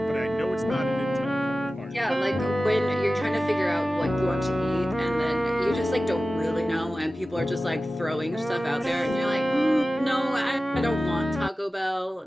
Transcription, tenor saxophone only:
0.00 0.72 A3 medium
0.71 1.27 C4 medium
1.25 1.71 C#4 medium
2.09 2.40 C4 medium
2.38 3.23 B3 medium
3.22 4.08 D4 medium
4.07 4.94 F#3 medium
4.92 5.75 A#3 medium
5.74 7.12 A3 medium
8.33 8.80 A#3 medium
8.84 10.00 C4 medium
9.98 10.84 C#4 medium
10.83 11.37 D#4 medium
11.35 11.48 C#4 medium

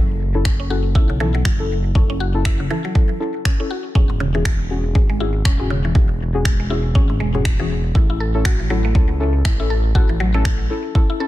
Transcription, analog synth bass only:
0.00 0.97 F#1 loud
0.95 1.42 B1 loud
1.45 1.92 F#1 loud
1.95 2.67 F#1 loud
3.95 4.97 E1 loud
4.95 5.42 G#1 medium
5.45 5.92 E1 loud
5.95 6.97 E1 loud
6.95 7.22 G#1 medium
7.20 7.92 E1 loud
7.95 8.97 A1 loud
8.95 9.42 C#2 medium
9.45 9.92 A1 loud
9.95 10.67 A1 loud

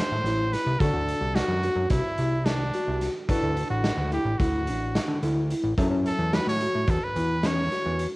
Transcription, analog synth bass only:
0.12 0.22 A2 medium
0.24 0.56 A1 loud
0.66 0.77 C2 medium
0.80 0.91 D2 loud
0.93 1.15 D2 medium
1.21 1.42 C2 medium
1.48 1.70 F#2 medium
1.76 1.87 F#2 medium
1.90 2.01 C2 loud
2.18 2.71 C2 medium
2.88 3.09 C2 medium
3.43 3.64 D2 medium
3.70 3.92 A1 medium
3.97 4.19 D2 medium
4.25 4.36 A1 medium
4.40 4.70 D2 medium
4.68 5.00 A1 medium
5.08 5.19 D3 medium
5.23 5.54 D2 medium
5.64 5.74 A1 medium
5.78 5.88 F#2 loud
5.91 6.12 F#2 medium
6.19 6.40 E2 medium
6.47 6.68 A2 medium
6.75 6.85 A2 medium
6.88 6.98 E2 medium
7.16 7.69 E2 medium
7.86 8.07 E2 medium

